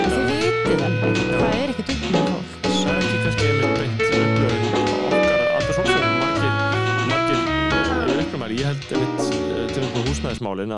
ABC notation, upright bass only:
X:1
M:4/4
L:1/8
Q:"Swing" 1/4=162
K:Emix
V:1 name="Upright bass" clef=bass
D,,2 ^A,,,2 =A,,,2 B,,,2 | E,,2 D,,2 E,,2 F,,2 | A,,2 G,,2 (3B,, A,, G,, A,,2 | G,,2 F,,2 E,,2 B,,,2 |
[K:A] (3A,,, G,,, E,,, G,,,2 A,,,2 B,,,2 | C,,2 ^D,, z F,,2 C, z | B,,2 E,,2 F,, z D,,2 |]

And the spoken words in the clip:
og Já, þið vitið alveg að Já, það er ekkert upplifin fólks. Það er ekki kannski einmitt beint upplöfun okkar aldurshóp sem margir, margir eh, í auknumæli, ég held einmitt eh, til dæmis með húsnæðismálin